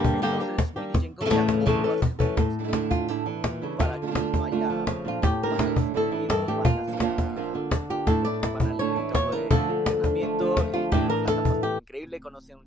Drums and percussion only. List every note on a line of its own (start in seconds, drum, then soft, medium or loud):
0.04 cajon bass medium
0.58 cajon bass medium
0.58 cajon slap loud
0.77 cajon slap soft
0.94 cajon bass medium
0.94 cajon slap soft
1.31 cajon slap medium
1.49 cajon slap medium
1.67 cajon bass medium
2.02 cajon bass medium
2.20 cajon bass medium
2.37 cajon bass medium
2.37 cajon slap soft
2.73 cajon slap medium
2.91 cajon bass medium
2.91 cajon slap soft
3.44 cajon slap medium
3.80 cajon bass medium
3.80 cajon slap soft
4.15 cajon slap medium
4.34 cajon bass medium
4.34 cajon slap soft
4.87 cajon slap medium
5.06 cajon slap soft
5.23 cajon bass loud
5.23 cajon slap soft
5.59 cajon slap medium
5.76 cajon bass medium
6.30 cajon slap medium
6.65 cajon bass medium
7.00 cajon slap medium
7.18 cajon bass medium
7.18 cajon slap soft
7.71 cajon bass medium
7.71 cajon slap loud
8.07 cajon bass medium
8.07 cajon slap soft
8.43 cajon slap medium
8.60 cajon bass medium
9.15 cajon bass medium
9.15 cajon slap medium
9.33 cajon slap soft
9.51 cajon bass loud
9.86 cajon slap medium
10.04 cajon bass medium
10.04 cajon slap soft
10.57 cajon bass medium
10.57 cajon slap medium
10.75 cajon slap soft
10.92 cajon bass medium
10.92 cajon slap soft
11.28 cajon slap medium
11.45 cajon bass medium